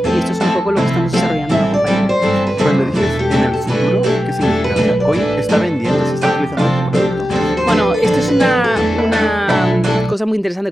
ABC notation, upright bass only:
X:1
M:4/4
L:1/8
Q:"Swing" 1/4=165
K:Ephr
V:1 name="Upright bass" clef=bass
F,,4 C,,4 | A,,,4 G,,,2 F,,,2 | E,,,4 B,,,4 | E,,,2 B,,,2 A,,,2 G,,,2 |
F,,,4 C,,4 | D,,4 A,,,4 | E,,4 B,,,4 |]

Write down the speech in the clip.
Y esto es un poco lo que estamos desarrollando en la compañía. Cuando dices en el futuro, ¿qué significa? O sea, ¿hoy está vendiendo, se está utilizando tu producto? Bueno, esto es una, una cosa muy interesante.